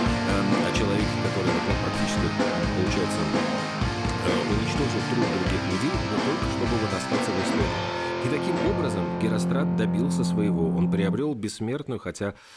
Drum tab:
CC |----------------|----------------|----------------|----------------|
HH |o-o-o-o-o-o-o-o-|o-o-o-o-o-o-o-o-|o-o-o-o-o-o-o-o-|o-o-o-o-o-o-o---|
SD |----o-------oo--|----o-------oo--|----o-------oo--|----o-------oooo|
BD |o-o---o-o-----o-|--o---o-o-------|o-o---o-o-----o-|--o---o-o-------|

CC |x---------------|----------------|
HH |----------------|----------------|
SD |--------o-------|----------------|
BD |o--------o------|----------------|